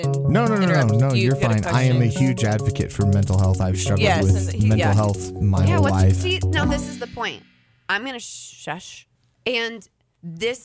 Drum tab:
CC |------------------------------------------------------------------------------------------------|------------------------------------------------------------------------------------------------|------------------------------------------------------------------------------------------------|------------------------------------------------------------------------------------x-----------|
HH |x-----x-----------------x-----x-----x---x---x---x-----x-----x-----x-----x-----x-----x--x--x--x--|x-----x-----------------x-----x-----x---x---x---x-----x-----x-----x-----x-----x-----x--x--x--x--|x-----x-----------------x-----x-----x---x---x---x-----x-----x-----x-----x-----x-----x--x--x--x--|x-----x-----------------x-----x-----x--x--x--x--x-----x-----x-----x-----x-----x-----------------|
BD |------------------------------------------------------------------------------------------------|------------------------------------------------------------------------------------------------|------------------------------------------------------------------------------------------------|------------------------------------------------------------------------------------o-----------|

CC |------------------------------------------------------------------------------------------------|------------------------------------------------------------------------------------------------|
HH |------------------------------------------------------------------------------------------------|------------------------------------------------------------------------------------------------|
BD |------------------------------------------------------------------------------------------------|------------------------------------------------------------------------------------------------|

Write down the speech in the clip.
and No, no, no, no, interrupt no. you You're you fine. I am a huge advocate for mental health. I've struggled Yes, with he- mental yeah, health my yeah, whole life. see now this is the point. I'm gonna shush, and this